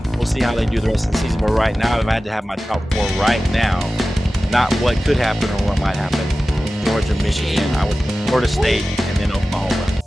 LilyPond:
<<
  \new Staff \with { instrumentName = "Fingered electric bass" } { \clef bass \time 4/4 \key f \lydian \tempo 4 = 168 a,,8 a,,8 a,,8 a,,8 a,,8 a,,8 e,4 | a,,8 a,,8 a,,8 a,,8 r2 | f,,8 f,,8 f,,4 f,,8 a,,8 f,,8 f,,8 | f,,8 f,,8 f,,4 f,,8 a,,8 f,,8 f,,8 |
d,8 d,8 d,4 d,8 gis,8 d,8 d,8 | d,8 d,8 d,4 d,8 gis,8 d,8 d,8 | f,,8 f,,8 f,,4 f,,8 a,,8 f,,8 f,,8 | }
  \new DrumStaff \with { instrumentName = "Drums" } \drummode { \time 4/4 <hho bd>16 bd16 bd16 bd16 <hho bd sn>16 bd16 bd16 bd16 <hho bd>16 bd16 bd16 bd16 <hho bd sn>16 bd16 bd16 bd16 | <hho bd>16 bd16 bd16 bd16 <hho bd sn>16 bd16 bd16 bd16 r4 sn8 tomfh8 | <cymc bd>16 bd16 cymr8 <cymr sn>8 <bd cymr>16 bd16 <bd cymr>16 bd16 cymr8 <cymr sn>8 <bd cymr>16 bd16 | <bd cymr>16 bd16 cymr8 <cymr sn>8 <bd cymr>16 bd16 <bd cymr>16 bd16 cymr8 <cymr sn>8 <bd cymr>16 bd16 |
<bd cymr>16 bd16 cymr8 <cymr sn>8 <bd cymr>16 bd16 <bd cymr>16 bd16 cymr8 <cymr sn>8 <bd cymr>16 bd16 | <bd cymr>16 bd16 cymr8 <cymr sn>8 <bd cymr>16 bd16 <bd cymr>16 bd16 cymr8 <cymr sn>8 <bd cymr>16 bd16 | <cymc bd>16 bd16 cymr8 <cymr sn>8 <bd cymr>16 bd16 <bd cymr>16 bd16 cymr8 <cymr sn>8 <bd cymr>16 bd16 | }
>>